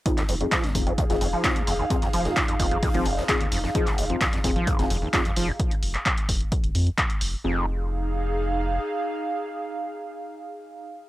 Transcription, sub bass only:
\new Staff \with { instrumentName = "Sub bass" } { \clef bass \time 4/4 \key f \minor \tempo 4 = 130 r8 f,,16 r8. f,,16 r8 f,,16 f,,16 r8. f,,16 r16 | r8 f,,16 r8. f,,16 r8 f,,16 f,,16 r8. f,,16 r16 | r8 f,,16 r8. f,,16 r8 f,,16 f,,16 r8. f,,16 r16 | r8 f,,16 r8. f,,16 r8 f,,16 f,16 r8. f,,16 r16 |
f,,2. r4 | r1 | }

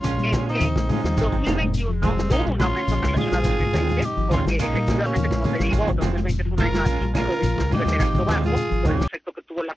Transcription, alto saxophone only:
\new Staff \with { instrumentName = "Alto saxophone" } { \time 4/4 \key bes \dorian \tempo 4 = 106 des'8. c'8. c'4. r8 aes8 | bes8 des'4 f'4. ees'8 des'8 | bes8. bes4. r4 r16 f'8~ | f'8 f'4 ees'4~ ees'16 f'8. des'8 | }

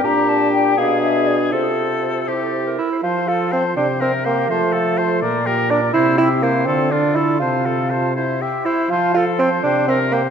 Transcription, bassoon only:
\new Staff \with { instrumentName = "Bassoon" } { \time 6/8 \key f \major \tempo 4. = 82 bes,4. b,4. | c4. c4 e'8 | f'8 f'8 c'8 d'8 c'8 bes8 | a2 r8 d'8 |
e'8 e'8 bes8 c'8 d'8 e'8 | f'4. r4 e'8 | f'8 f'8 c'8 d'8 c'8 bes8 | }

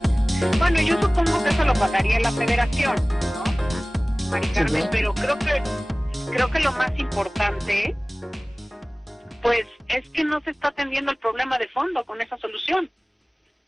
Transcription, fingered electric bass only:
\new Staff \with { instrumentName = "Fingered electric bass" } { \clef bass \time 4/4 \key aes \mixolydian \tempo 4 = 123 ges,,8 ges,8 ges,,8 aes,8 aes,,8 aes,8 aes,,8 aes,8 | des,8 des8 des,8 f,8 f,,8 f,8 f,,8 ges,8 | ges,,8 ges,8 ges,,8 aes,8 aes,,8 aes,8 aes,,8 aes,8 | des,8 des8 des,8 f,8 f,,8 f,8 f,,8 ges,8 |
ges,,8 ges,8 ges,,8 aes,8 aes,,8 aes,8 aes,,8 aes,8 | des,8 des8 des,8 f,8 f,,8 f,8 f,,8 ges,8 | ges,,8 ges,8 ges,,8 aes,8 aes,,8 aes,8 aes,,8 aes,8 | }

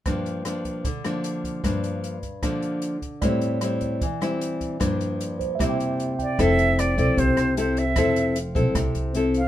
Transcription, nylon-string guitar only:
\new Staff \with { instrumentName = "Nylon-string guitar" } { \time 4/4 \key f \major \tempo 4 = 152 << { <f bes d'>4 <f bes d'>4 r8 <f bes d'>4. | <f bes d'>4. r8 <f bes d'>4. r8 | <g c' e'>4 <g c' e'>4 r8 <g c' e'>4. | <f bes d'>2 <g bes e'>4. r8 |
<c' e' a'>4. <c' e' a'>4. <c' e' a'>8 r8 | <c' e' a'>4 r8 <c' e' a'>4. <c' e' a'>8 r8 | } \\ { g,2 d2 | g,2 d2 | a,2 e2 | g,2 c2 |
f2 c2 | f2 c2 | } >> }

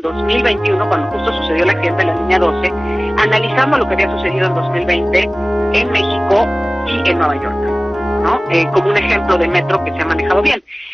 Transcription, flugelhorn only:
\new Staff \with { instrumentName = "Flugelhorn" } { \time 5/4 \key des \major \tempo 4 = 114 f'4 aes'4 c''4 bes'8 aes'4 ges'8 | f'8 bes'4 aes'8 f'4 ees'4. r8 | f'4 aes'4 c''4 bes'8 aes'4 ges'8 | f'8 a'4 aes'8 f'4 ees'4. r8 | }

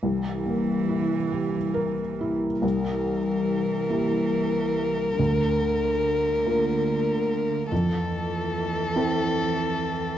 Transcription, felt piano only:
\new Staff \with { instrumentName = "Felt piano" } { \time 6/8 \key c \mixolydian \tempo 4. = 47 c,8 bes8 e'8 g'8 bes'8 e'8 | c,4. <bes e' g'>4. | d,4. <bes f' bes'>4. | f,4. <c' e' a'>4. | }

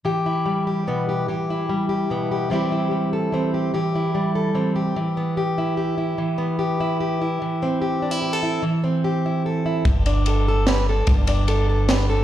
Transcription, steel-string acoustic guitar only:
\new Staff \with { instrumentName = "Steel-string acoustic guitar" } { \time 3/4 \key e \minor \tempo 4 = 147 << { g'8 e'4 g'8 b8 g'8 | g'8 e'4 g'8 b8 g'8 | <g c' e' g'>8 e'4 a'8 c'8 g'8 | g'8 e'4 a'8 c'8 g'8~ |
g'8 b8 g'8 e'8 g'8 e'8 | r8 b8 g'8 e'8 g'8 e'8 | r8 c'8 g'8 d'16 e'16 g'16 a'16 e'8 | r8 c'8 g'8 e'8 a'8 e'8 |
r8 d'8 a'8 a'8 b'8 a'8 | r8 d'8 a'8 a'8 b'8 a'8 | } \\ { e4 g4 b,4 | e4 g4 b,4 | e4 g4 e4 | e4 g4 e4 |
e2. | e2. | e2. | e2. |
r2. | g,2. | } >> }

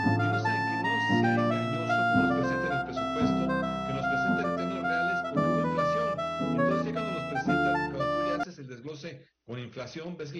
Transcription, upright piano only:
\new Staff \with { instrumentName = "Upright piano" } { \clef bass \time 4/4 \key f \major \tempo 4 = 114 <a,, a, d f a f'>2 <bes,, bes, d f bes f'>2 | <c, c f a f'>2 <c, c e g e'>2 | <f, c f a f'>2 <e, d e gis b e'>2 | <e, cis e a e'>2 <d, d f a f'>2 | }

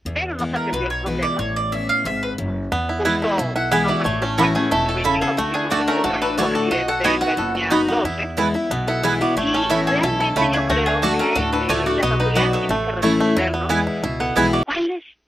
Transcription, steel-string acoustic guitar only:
\new Staff \with { instrumentName = "Steel-string acoustic guitar" } { \time 4/4 \key e \mixolydian \tempo 4 = 180 << { r4 <e gis b e'>4 r4 <e gis b e'>4 | r4 <e b cis' e'>4 r2 | r4 <e gis b e'>4 r4 <e gis b e'>4 | r4 <e b cis' e'>8 <cis' e'>8 r2 |
r4 <d a d' fis'>4 r4 <d a d' fis'>4 | r4 <fis b dis' fis'>8 <dis' fis'>8 r4 <fis b dis' fis'>8 <dis' fis'>8 | r4 <e gis b e'>8 <b e'>8 r4 <e gis b e'>8 <b e'>8 | r4 <e b cis' e'>4 r2 |
r4 <d a d' fis'>8 <d' fis'>8 r4 <d a d' fis'>8 <d' fis'>8 | r4 <fis b dis' fis'>4 r4 <e a cis' e'>4 | r4 <e gis b e'>4 r4 <e gis b e'>4 | } \\ { e,2 b,2 | a,2 gis,4 fis,4 | e,2 b,2 | a,2 b,4 cis4 |
d2 a,2 | b,2 fis,2 | e,2 b,2 | a,2 b,4 cis4 |
d2 a,2 | b,2 a,2 | e,2 b,2 | } >> }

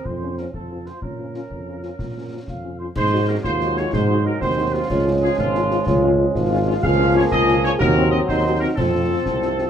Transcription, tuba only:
\new Staff \with { instrumentName = "Tuba" } { \clef bass \time 6/8 \key bes \minor \tempo 4. = 124 f,4. f,4. | bes,4. f,4. | bes,4. f,4. | \key aes \major aes,4. ees,4. |
aes,4. ees,4. | des,4. aes,,4. | des,4. aes,,4. | \key bes \minor des,4. des,4. |
ees,4. ees,4. | f,4. c,4. | }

